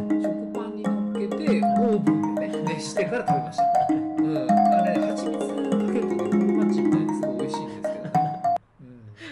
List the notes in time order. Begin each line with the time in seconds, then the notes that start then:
Already playing: G#4 D#5
0.10 D#4
0.24 D#5
0.55 G#4
0.84 G#3 C5
1.15 A#4
1.31 G#4 C5
1.47 G#3
1.62 F5
1.76 G#3
1.93 G#4
2.07 D#3 D#4
2.23 A#5
2.37 D#5
2.53 A#4
2.67 A#5
2.97 D#5
3.28 D#3 F#5
3.58 F5
3.75 D#5 F#5
3.89 D#4
4.19 D#4
4.36 D#5
4.49 G#3 F5
4.57 F#5
4.65 F5
4.72 D#5
4.79 C#5
4.87 D#5
4.95 D#4 C#5
5.02 D#5
5.10 C#5
5.18 C5
5.26 A#4
5.34 C5
5.41 G#4 C#5
5.49 C5
5.58 A#4
5.65 G#4
5.72 G#3 A#4 C5
5.80 G#4
5.88 F#4
5.95 G#4
6.02 F#4
6.10 F4
6.19 F#4 C5
6.25 G#4
6.32 G#3 F4
6.41 F#4
6.49 F4
6.55 D#4
6.62 G#3 F4
6.69 F#4
6.78 F4
6.85 D#4
6.92 D#3 D#4
7.09 A#5
7.23 D#5
7.39 A#4
7.54 A#5
7.84 D#5
8.15 D#3 F#5
8.44 F5